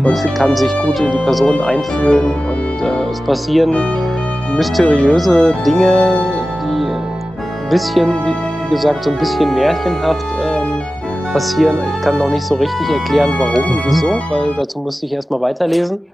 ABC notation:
X:1
M:4/4
L:1/16
Q:1/4=131
K:Am
V:1 name="Violin"
e2 d6 c8 | d2 B2 A8- A2 z2 | ^d2 ^c2 d2 d2 e3 =d e4 | a12 z4 |
[K:A] e16 | f8 a4 g2 f2 | a16 | c'12 b2 g2 |]
V:2 name="Bandoneon"
z16 | z16 | z16 | z16 |
[K:A] [Cc]4 [Ee]8- [Ee]2 [Ff]2 | [Gg]12- [Gg]2 z2 | [Ee]2 [Ff]4- [Ff] [Gg] [Aa]4 z2 [Bb]2- | [Bb]2 [Aa]2 [Gg]2 [Ff]2 [Ee]4 z4 |]
V:3 name="Bandoneon"
[B,FG]8 [A,CG]8 | [^F,DE]8 [_B,D=F]8 | [B,^DA]8 [B,E^G]8 | [CEA]16 |
[K:A] [A,CG]16 | [A,DF]16 | [A,FA]16 | [B,EG]16 |]
V:4 name="Grand piano" clef=bass
[G,,,G,,F,B,DG]8 [A,,,A,,E,A,CG]8 | [D,,D,E,A,D^F]8 [_B,,,_B,,D,=F,_B,=F]8 | [B,,,B,,^D,A,B,^F]8 [E,,E,^G,B,^G]8 | [A,,,A,,E,A,CA]16 |
[K:A] [A,,,A,,E,A,CG]16 | [D,,D,F,A,DF]16 | [F,,F,A,CA]16 | [E,,E,G,B,G]16 |]
V:5 name="Double bass" clef=bass
G,,,8 A,,,8 | D,,8 _B,,,8 | B,,,8 E,,8 | A,,,16 |
[K:A] A,,,16 | D,,16 | F,,,16 | E,,16 |]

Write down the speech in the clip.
Man kann sich gut in die Person einfühlen und äh, es passieren mysteriöse Dinge, die ein bisschen, wie gesagt, so ein bisschen märchenhaft ähm, passieren. Ich kann noch nicht so richtig erklären, warum mhm. und wieso, weil dazu musste ich erstmal weiterlesen.